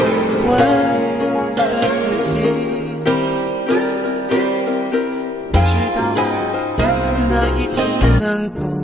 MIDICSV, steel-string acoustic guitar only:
0, 0, Header, 1, 2, 480
1, 0, Start_track
1, 0, Key_signature, -4, "minor"
1, 0, Tempo, 619835
1, 451, Time_signature, 4, 2, 24, 8
1, 6363, End_track
2, 0, Start_track
2, 0, Title_t, "Steel-string acoustic guitar"
2, 0, Program_c, 0, 25
2, 0, Note_on_c, 0, 55, 71
2, 421, Note_off_c, 0, 55, 0
2, 451, Note_on_c, 0, 61, 84
2, 1185, Note_off_c, 0, 61, 0
2, 1216, Note_on_c, 0, 60, 81
2, 1396, Note_off_c, 0, 60, 0
2, 1411, Note_on_c, 0, 58, 81
2, 2339, Note_off_c, 0, 58, 0
2, 2378, Note_on_c, 0, 55, 71
2, 2822, Note_off_c, 0, 55, 0
2, 2865, Note_on_c, 0, 55, 65
2, 3306, Note_off_c, 0, 55, 0
2, 3340, Note_on_c, 0, 55, 67
2, 3783, Note_off_c, 0, 55, 0
2, 4290, Note_on_c, 0, 65, 83
2, 4738, Note_off_c, 0, 65, 0
2, 4777, Note_on_c, 0, 63, 78
2, 5222, Note_off_c, 0, 63, 0
2, 5262, Note_on_c, 0, 60, 74
2, 5704, Note_off_c, 0, 60, 0
2, 6018, Note_on_c, 0, 60, 79
2, 6197, Note_off_c, 0, 60, 0
2, 6200, Note_on_c, 0, 58, 77
2, 6363, Note_off_c, 0, 58, 0
2, 6363, End_track
0, 0, End_of_file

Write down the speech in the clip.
问着自己，不知道哪一天能够